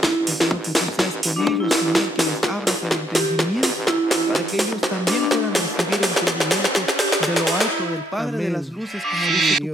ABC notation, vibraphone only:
X:1
M:4/4
L:1/16
Q:"Swing 16ths" 1/4=125
K:Am
V:1 name="Vibraphone"
E z8 z2 D z E3 | z8 z2 G z4 z | E z E z6 z D D z4 | z8 z2 G z4 z |
E z8 z2 D z E3 |]